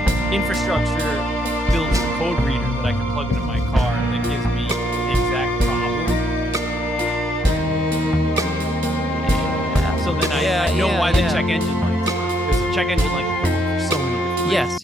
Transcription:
0.00 2.80 D4 medium
0.00 3.71 F5 medium
0.06 0.71 A#1 loud
0.06 0.52 A#2 medium
0.06 0.52 D3 medium
0.06 0.52 F3 medium
0.06 0.52 A#3 medium
0.06 0.52 C4 medium
0.06 0.52 D4 medium
0.06 3.72 A#4 medium
0.06 0.51 A#4 medium
0.06 3.72 C6 medium
0.06 3.72 D6 medium
0.06 kick medium
0.06 closed hi-hat medium
0.52 1.88 F3 soft
0.52 0.97 A#3 soft
0.52 1.90 C4 soft
0.52 1.93 D4 soft
0.52 1.94 A#4 soft
0.52 closed hi-hat medium
0.76 2.33 A#1 medium
0.99 1.43 A#3 soft
0.99 closed hi-hat medium
1.45 1.90 A#3 soft
1.45 closed hi-hat medium
1.69 kick medium
1.88 3.75 F3 medium
1.88 2.36 A#3 soft
1.88 3.75 C4 medium
1.88 kick medium
1.93 3.76 D4 medium
1.93 3.76 A#4 medium
1.93 snare soft
2.38 3.32 A#1 loud
2.38 2.82 A#3 soft
2.38 high tom medium
2.62 high tom soft
2.84 3.29 A#3 soft
2.84 mid tom medium
3.30 3.72 G#1 medium
3.30 3.74 A#3 soft
3.30 floor tom medium
3.55 floor tom medium
3.74 4.41 A#1 loud
3.74 4.67 A#2 medium
3.74 4.67 D3 medium
3.74 4.66 F3 medium
3.74 4.68 A#3 medium
3.74 4.64 A#3 medium
3.74 4.68 A#3 medium
3.74 4.68 D4 medium
3.74 11.10 A#4 medium
3.74 4.69 A#4 medium
3.74 7.41 D5 medium
3.74 7.41 F5 medium
3.74 7.41 D6 medium
3.74 kick medium
3.74 crash medium
4.23 5.13 F4 soft
4.23 closed hi-hat medium
4.45 6.02 A#1 medium
4.67 5.59 F3 soft
4.67 5.61 A#3 soft
4.67 5.59 A#3 soft
4.67 5.61 D4 medium
4.67 5.57 F4 medium
4.67 5.61 A#4 soft
4.67 cross-stick medium
4.67 closed hi-hat medium
4.92 closed hi-hat soft
5.14 6.06 F4 soft
5.14 kick medium
5.14 closed hi-hat medium
5.60 6.98 A#2 medium
5.60 6.99 F3 medium
5.60 6.52 A#3 medium
5.60 7.00 A#3 medium
5.60 6.05 F4 medium
5.60 6.98 A#4 medium
5.60 kick medium
5.60 closed hi-hat medium
6.07 7.46 A#1 medium
6.07 6.58 D#4 medium
6.07 6.97 F4 soft
6.07 closed hi-hat soft
6.53 7.42 A#3 soft
6.53 7.47 D4 medium
6.53 cross-stick medium
6.53 closed hi-hat medium
6.99 7.44 F3 soft
6.99 7.45 A#3 soft
6.99 7.45 D4 soft
6.99 7.43 F4 soft
6.99 7.45 A#4 soft
6.99 closed hi-hat medium
7.43 8.10 D#2 loud
7.43 9.26 D#3 medium
7.43 8.36 D#3 medium
7.43 9.28 G3 medium
7.43 9.30 C4 medium
7.43 9.30 G4 medium
7.43 11.11 D#5 medium
7.43 11.11 G5 medium
7.43 14.78 C6 medium
7.43 kick medium
7.43 closed hi-hat medium
7.48 8.43 D#4 medium
7.48 9.31 A#4 medium
7.91 8.82 A#3 soft
7.91 closed hi-hat medium
8.13 9.71 D#2 medium
8.36 9.27 D#3 medium
8.36 cross-stick medium
8.36 closed hi-hat medium
8.42 10.70 C4 medium
8.60 closed hi-hat soft
8.83 9.73 A#3 soft
8.83 closed hi-hat medium
9.27 11.13 D#3 medium
9.27 10.19 D#3 soft
9.27 11.13 G3 medium
9.27 11.14 C4 medium
9.27 kick medium
9.27 closed hi-hat medium
9.32 11.14 G4 medium
9.32 11.15 A#4 medium
9.75 10.64 D#2 medium
9.75 10.66 A#3 soft
9.75 kick medium
9.75 closed hi-hat soft
9.98 closed hi-hat soft
10.21 11.11 D#3 soft
10.21 cross-stick medium
10.21 closed hi-hat medium
10.67 11.10 D#2 medium
10.67 11.12 A#3 soft
10.67 closed hi-hat medium
11.13 11.79 F2 loud
11.13 12.06 F3 medium
11.13 11.58 F3 medium
11.13 12.08 A3 medium
11.13 12.06 C4 medium
11.13 12.08 F4 medium
11.13 14.78 A4 medium
11.13 12.07 A4 medium
11.13 14.78 C5 medium
11.13 12.97 F5 medium
11.13 kick loud
11.13 closed hi-hat medium
11.59 12.04 F3 soft
11.59 closed hi-hat medium
11.82 13.40 F2 medium
12.05 12.49 F3 soft
12.05 12.97 F3 soft
12.05 12.98 C4 medium
12.05 12.98 F4 medium
12.05 13.00 F4 medium
12.05 13.00 A4 medium
12.05 cross-stick medium
12.05 closed hi-hat medium
12.29 closed hi-hat soft
12.51 12.97 F3 medium
12.51 kick medium
12.51 closed hi-hat medium
12.97 14.78 F3 medium
12.97 13.43 F3 soft
12.97 14.78 C4 medium
12.97 14.78 F4 medium
12.97 13.47 F4 medium
12.97 14.78 G5 medium
12.97 kick medium
12.97 closed hi-hat medium
13.02 14.78 A4 medium
13.44 14.78 F2 loud
13.44 13.88 F3 soft
13.44 13.91 D#4 medium
13.44 closed hi-hat medium
13.90 14.35 F3 soft
13.90 14.78 F4 medium
13.90 cross-stick medium
13.90 closed hi-hat medium
14.36 14.78 F3 soft
14.36 closed hi-hat medium

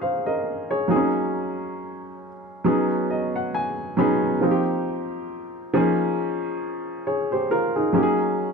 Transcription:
0.00 0.10 F3 medium
0.00 0.10 A#3 medium
0.00 0.11 C#4 medium
0.00 0.11 D#4 medium
0.00 0.71 G#4 medium
0.00 0.25 C5 soft
0.00 0.25 F5 medium
0.26 0.68 A#4 soft
0.26 0.68 D#5 medium
0.71 0.90 G#4 soft
0.71 1.12 C#5 medium
0.88 2.27 F#3 medium
0.88 2.27 A#3 medium
0.88 0.96 C4 soft
0.88 2.28 D#4 medium
0.88 2.28 G#4 medium
0.96 2.31 C#4 medium
2.64 3.73 F#3 medium
2.64 3.74 B3 medium
2.64 3.74 C#4 medium
2.64 3.74 D#4 medium
2.64 3.75 G#4 medium
3.10 3.33 D#5 medium
3.36 3.53 F#5 medium
3.54 3.95 G#5 medium
3.97 4.33 F#3 medium
3.97 4.33 B3 medium
3.97 4.34 C#4 medium
3.97 4.34 D#4 medium
3.97 4.35 G#4 medium
3.97 4.39 B5 medium
4.41 5.72 F3 medium
4.41 5.73 A#3 medium
4.41 5.75 C4 medium
4.41 5.74 D#4 medium
4.41 4.50 F4 medium
4.51 5.79 G4 medium
5.74 7.16 F3 medium
5.74 7.17 A#3 medium
5.74 7.17 C#4 medium
5.74 7.07 D#4 medium
5.74 7.06 G#4 medium
7.07 7.31 G#4 soft
7.07 7.30 C#5 medium
7.32 7.50 G4 soft
7.32 7.50 C5 medium
7.51 7.75 F4 medium
7.51 7.75 A#4 medium
7.76 7.94 D#4 medium
7.76 8.01 G#4 medium
7.93 8.54 F#3 medium
7.93 8.54 A#3 medium
7.93 8.54 C#4 medium
7.93 8.54 D#4 medium
7.93 8.03 G4 medium
8.03 8.54 G#4 medium

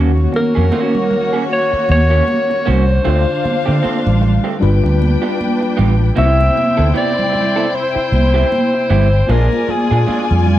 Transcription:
0.00 0.26 D#2 medium
0.00 3.00 D#3 medium
0.00 0.11 A#3 medium
0.00 3.02 A#3 medium
0.00 0.11 C#4 medium
0.00 3.02 C#4 medium
0.00 3.01 D#4 soft
0.00 0.11 F#4 medium
0.00 3.02 F#4 medium
0.00 3.02 C#5 medium
0.17 muted conga soft
0.32 1.47 A#4 medium
0.32 muted clean electric guitar stroke soft
0.32 high conga medium
0.55 0.70 F2 medium
0.55 0.65 A#3 soft
0.55 0.65 C#4 soft
0.55 0.65 G#4 medium
0.71 0.95 A#3 medium
0.71 0.95 C#4 medium
0.71 0.95 F#4 medium
0.71 muted conga soft
0.71 high conga soft
0.95 low conga medium
1.11 muted clean electric guitar stroke soft
1.11 low conga medium
1.33 1.43 A#3 soft
1.33 1.43 C#4 soft
1.33 1.43 G#4 soft
1.49 1.88 C#5 medium
1.49 muted clean electric guitar stroke soft
1.72 muted clean electric guitar stroke soft
1.72 muted fingered electric bass stroke soft
1.89 2.20 D#2 medium
1.89 2.70 C#5 loud
1.89 high conga medium
2.10 2.24 A#3 medium
2.10 2.23 C#4 medium
2.10 2.23 F#4 medium
2.27 muted clean electric guitar stroke soft
2.27 muted conga soft
2.27 high conga medium
2.50 muted clean electric guitar stroke soft
2.50 muted conga soft
2.66 2.98 C2 medium
2.66 2.83 A#3 medium
2.66 2.83 C#4 medium
2.66 2.83 F#4 medium
2.66 4.23 C5 medium
2.66 low conga medium
3.04 3.24 D2 medium
3.04 4.58 D3 soft
3.04 3.22 A3 medium
3.04 3.22 C4 medium
3.04 4.58 D4 soft
3.04 4.59 D4 medium
3.04 3.22 F4 medium
3.04 4.59 F4 soft
3.04 4.59 C5 medium
3.04 4.59 F5 medium
3.04 muted conga soft
3.44 muted clean electric guitar stroke soft
3.44 muted fingered electric bass stroke soft
3.44 high conga medium
3.66 3.81 D3 medium
3.66 3.76 A3 soft
3.66 3.76 C4 soft
3.66 3.76 G4 medium
3.83 4.00 A3 medium
3.83 4.00 C4 medium
3.83 4.00 F4 medium
3.83 muted fingered electric bass stroke soft
3.83 high conga soft
4.07 4.37 A1 medium
4.07 muted conga soft
4.07 low conga medium
4.21 muted clean electric guitar stroke soft
4.21 low conga medium
4.44 4.54 A3 soft
4.44 4.54 C4 soft
4.44 4.54 G4 soft
4.60 4.80 G1 medium
4.60 6.13 G3 medium
4.60 6.14 D4 medium
4.60 6.15 F4 medium
4.60 6.14 B4 medium
4.60 6.15 B4 medium
4.60 6.14 G5 medium
4.60 muted clean electric guitar stroke soft
4.60 muted conga soft
4.84 5.15 D2 medium
4.84 muted clean electric guitar stroke soft
4.84 muted conga soft
5.02 high conga medium
5.22 5.35 B3 medium
5.22 5.35 F4 medium
5.22 5.34 G4 medium
5.38 muted clean electric guitar stroke soft
5.38 muted conga soft
5.38 high conga medium
5.60 muted clean electric guitar stroke soft
5.60 muted conga soft
5.77 6.10 A1 medium
5.77 5.94 B3 medium
5.77 5.94 F4 medium
5.77 5.95 G4 medium
5.77 low conga medium
5.99 muted clean electric guitar stroke soft
6.15 6.49 C2 medium
6.15 9.24 C3 medium
6.15 6.40 B3 medium
6.15 9.25 C4 medium
6.15 6.40 E4 medium
6.15 9.25 E4 medium
6.15 9.25 E4 soft
6.15 6.40 G4 medium
6.15 9.25 C5 medium
6.15 9.26 C5 medium
6.15 6.92 E5 loud
6.15 9.25 G5 medium
6.15 muted conga soft
6.41 muted conga soft
6.55 muted clean electric guitar stroke soft
6.55 high conga medium
6.77 6.92 D2 medium
6.77 6.88 B3 soft
6.77 6.88 E4 medium
6.77 6.87 A4 medium
6.94 7.11 B3 medium
6.94 7.11 E4 medium
6.94 7.12 G4 medium
6.94 7.76 D5 loud
6.94 high conga soft
7.19 low conga medium
7.32 muted clean electric guitar stroke soft
7.32 low conga medium
7.56 7.66 B3 soft
7.56 7.66 E4 soft
7.56 7.66 A4 medium
7.72 9.32 C5 medium
7.72 muted clean electric guitar stroke soft
7.95 muted clean electric guitar stroke soft
7.95 muted fingered electric bass stroke soft
8.12 8.43 C2 medium
8.12 high conga medium
8.34 8.47 B3 soft
8.34 8.47 E4 medium
8.34 8.46 G4 medium
8.51 muted clean electric guitar stroke soft
8.51 muted conga soft
8.51 high conga medium
8.73 muted clean electric guitar stroke soft
8.90 9.21 G1 medium
8.90 9.07 B3 medium
8.90 9.07 E4 medium
8.90 9.07 G4 medium
8.90 low conga medium
9.13 muted clean electric guitar stroke soft
9.27 9.47 A#1 medium
9.27 9.46 G#3 medium
9.27 10.58 A#3 medium
9.27 9.46 D4 medium
9.27 10.58 F4 soft
9.27 10.58 F4 medium
9.27 9.46 F4 medium
9.27 10.58 G#4 soft
9.27 9.71 A#4 medium
9.27 10.58 D5 medium
9.27 10.58 G#5 loud
9.27 muted conga soft
9.53 muted conga soft
9.68 10.47 G#4 medium
9.68 muted clean electric guitar stroke soft
9.68 muted fingered electric bass stroke soft
9.68 high conga medium
9.91 10.04 A#2 medium
9.91 10.01 G#3 soft
9.91 10.01 D4 soft
9.91 10.00 G#4 medium
10.07 10.24 G#3 medium
10.07 10.24 D4 medium
10.07 10.24 F4 medium
10.07 muted fingered electric bass stroke soft
10.07 muted conga soft
10.07 high conga soft
10.31 10.58 F2 medium
10.31 muted conga soft
10.31 low conga medium
10.46 muted clean electric guitar stroke soft
10.46 low conga medium

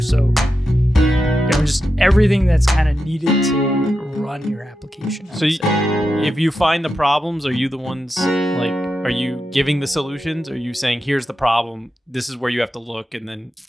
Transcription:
0.00 0.96 F#4 medium
0.09 0.32 A#1 medium
0.37 0.61 F#1 medium
0.37 0.61 F#3 medium
0.37 0.62 C#4 medium
0.37 clap loud
0.66 0.90 B1 medium
0.66 0.89 B2 soft
0.66 0.90 D#3 medium
0.66 0.91 F#3 medium
0.95 1.19 B1 medium
0.95 1.51 B2 medium
0.95 1.52 D#3 medium
0.95 1.53 F#3 medium
0.95 1.53 B3 medium
0.95 1.54 D#4 medium
0.95 1.54 B4 medium
0.95 kick loud
1.24 1.48 B1 medium
1.53 1.77 F#1 medium
1.53 1.76 B2 medium
1.53 1.76 D#3 medium
1.53 1.77 F#3 medium
1.53 clap medium
1.81 2.06 F#1 medium
1.81 2.05 B2 soft
1.81 2.05 D#3 medium
1.81 2.06 F#3 medium
2.10 2.35 B1 medium
2.10 2.34 B2 medium
2.10 2.34 D#3 medium
2.10 2.35 F#3 medium
2.10 kick medium
2.40 2.87 B1 medium
2.68 2.92 B2 medium
2.68 2.92 D#3 medium
2.68 2.93 F#3 medium
2.68 clap loud
2.97 3.20 B2 soft
2.97 3.21 D#3 soft
2.97 3.22 F#3 soft
3.26 3.83 C#3 medium
3.26 3.86 G#3 medium
3.26 3.85 C#4 medium
3.26 3.85 F4 medium
3.26 5.37 G#4 medium
3.84 4.07 C#3 medium
3.84 4.08 G#3 medium
4.13 4.37 C#3 soft
4.13 4.38 G#3 medium
4.42 4.66 C#3 medium
4.42 4.67 G#3 medium
5.01 5.26 C#3 medium
5.01 5.27 G#3 medium
5.32 5.56 G#2 soft
5.32 5.57 D#3 soft
5.32 5.57 F#3 soft
5.62 6.22 G#2 medium
5.62 6.23 D#3 medium
5.62 6.25 F#3 medium
5.62 6.24 B3 medium
5.62 6.24 D#4 medium
5.62 6.24 G#4 medium
6.23 6.48 G#2 soft
6.23 6.49 D#3 medium
6.23 6.50 F#3 medium
6.55 6.80 G#2 soft
6.55 6.81 D#3 soft
6.55 6.81 F#3 medium
6.86 7.12 G#2 medium
6.86 7.13 D#3 medium
6.86 7.13 F#3 medium
7.51 7.78 G#2 medium
7.51 7.78 D#3 soft
7.51 7.79 F#3 medium
7.84 8.11 G#2 soft
7.84 8.12 D#3 soft
7.84 8.13 F#3 soft
8.16 11.66 F#3 medium
8.16 11.70 C#4 medium
8.23 11.73 F#4 medium
8.23 11.76 A#4 medium

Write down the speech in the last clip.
So you know, just everything that's kind of needed to run your application, I So would you- say. If you find the problems, are you the ones like are you giving the solutions? Are you saying here's the problem, this is where you have to look and then